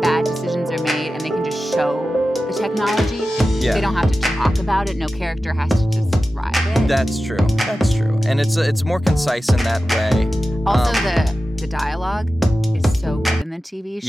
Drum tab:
CC |--------------------------------|--------------------------------|x-------------------------------|--------------------------------|
HH |x---x-x-------x-------x-----x---|x-----------x---x---x-xxxx------|x---x-x-------x-------x-----x---|x-----------x---x---x-x-----x---|
CP |----------------x---------------|----------------------x---------|----------------x---------------|----------------------------x---|
SD |--------------------------------|------------------------o-------|--------------------------------|--------------------------------|
BD |--------------------------------|------------------------o-------|o-----------o-------o-----------|------------o-------o-----------|

CC |--------------------------------|--------------------------------|--------------------------------|--------------------------------|
HH |x---x-x-------x-------x-----x---|x-----------x---x---x-xxxx--x---|x---x-x-------x-------x-----x---|x-----------x---x---x-x-----x---|
CP |----------------x---------------|----------------------x-----x---|----------------x---------------|----------------------------x---|
SD |--------------------------------|--------------------------------|--------------------------------|--------------------------------|
BD |o-----------o-------o-----------|------------o-------o-----------|o-----------o-------o-----------|------------o-------o-----------|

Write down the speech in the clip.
bad decisions are made, and they can just show the technology. yeah. They don't have to talk about it. No character has to describe it. That's true. That's true. And it's it's more concise in that way. also, um, the the dialogue is so good in the TV show.